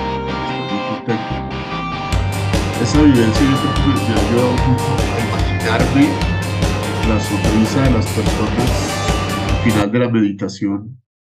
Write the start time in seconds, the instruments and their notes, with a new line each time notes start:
Already playing: fingered electric bass C2, clean electric guitar C3 G3 A#3 D#4 G4, overdriven electric guitar G3 C4 D#4 G4 A#4
0.27 clean electric guitar C3 G3 A#3 D#4 G4, overdriven electric guitar G3 C4 D#4 G4 A#4
0.49 fingered electric bass C3, overdriven electric guitar C5
0.69 overdriven electric guitar G3 C4 D#4 G4
1.09 clean electric guitar C3 G3 A#3 D#4 G4, overdriven electric guitar G3 C4 D#4 G4
1.30 fingered electric bass C2
1.51 fingered electric bass C2, overdriven electric guitar G3 C4 D#4 G4
1.71 fingered electric bass A1, overdriven electric guitar G4
1.92 fingered electric bass G1, overdriven electric guitar G3 C4 D#4 G4
2.11 fingered electric bass G1, clean electric guitar G2 D3 F3 A#3 D4 G4, kick
2.32 overdriven electric guitar G3 A#3 D4 G4, closed hi-hat
2.53 kick, snare
2.73 overdriven electric guitar G3 A#3 D4 G4 C5, closed hi-hat
2.94 fingered electric bass A#1, clean electric guitar G2 D3 F3 A#3 D4 G4, overdriven electric guitar A#4, kick
3.15 overdriven electric guitar G3 A#3 D4 G4 C5, closed hi-hat
3.25 fingered electric bass G1
3.34 overdriven electric guitar D5, kick, snare
3.56 overdriven electric guitar G3 A#3 D4 G4, closed hi-hat
3.75 clean electric guitar G2 D3 F3 A#3 D4 G4, fingered electric bass G2, overdriven electric guitar D5, kick
3.96 overdriven electric guitar G3 A#3 D4 G4 C5, closed hi-hat
4.17 kick, snare
4.37 overdriven electric guitar G3 A#3 D4 G4 A#4, snare, closed hi-hat
4.56 fingered electric bass G1, clean electric guitar G2 D3 F3 A#3 D4 G4, kick
4.78 fingered electric bass G1, overdriven electric guitar G3 A#3 D4 G4, closed hi-hat
4.98 fingered electric bass G1, overdriven electric guitar F4, kick, snare
5.18 fingered electric bass F1, clean electric guitar F3 C4 D#4 A4, overdriven electric guitar F3 C4 D#4 F4 A4, closed hi-hat
5.29 snare
5.39 kick
5.60 overdriven electric guitar F3 C4 D#4 A4, closed hi-hat
5.80 kick, snare
6.00 overdriven electric guitar F3 C4 D#4 A4 A#4, clean electric guitar F3 C4 D#4 A4, snare, closed hi-hat
6.21 fingered electric bass A1, overdriven electric guitar A4, kick
6.42 overdriven electric guitar F3 C4 D#4 A4 C5, closed hi-hat
6.52 fingered electric bass F1
6.62 kick, snare
6.81 clean electric guitar F3 C4 D#4 A4, overdriven electric guitar F3 C4 D#4 A4 A#4, closed hi-hat
6.94 snare
7.03 fingered electric bass F2, overdriven electric guitar A4, kick
7.24 overdriven electric guitar F3 C4 D#4 A4, closed hi-hat
7.44 kick, snare
7.64 overdriven electric guitar F3 C4 D#4 A4, clean electric guitar F3 C4 D#4 A4, closed hi-hat
7.85 fingered electric bass F1, kick
8.05 fingered electric bass F1, overdriven electric guitar F3 C4 D#4 A4, closed hi-hat
8.26 fingered electric bass F1, kick, snare
8.47 overdriven electric guitar F3 C4 D#4 A4, kick
8.58 snare
8.66 fingered electric bass G1, clean electric guitar G2, string machine F3 A#3 G4, overdriven electric guitar G3 A#3 D4 G4, kick, crash
8.86 clean electric guitar G4, overdriven electric guitar D5, muted overdriven electric guitar stroke, closed hi-hat
9.08 clean electric guitar D4, muted overdriven electric guitar stroke, kick, snare
9.27 fingered electric bass F1, overdriven electric guitar G3 A#3 D4 G4, clean electric guitar G4, snare, closed hi-hat
9.49 clean electric guitar D4, overdriven electric guitar C5, muted overdriven electric guitar stroke, kick
9.58 fingered electric bass G1
9.68 fingered electric bass D2, clean electric guitar F3, overdriven electric guitar G3 A#3 D4 G4, closed hi-hat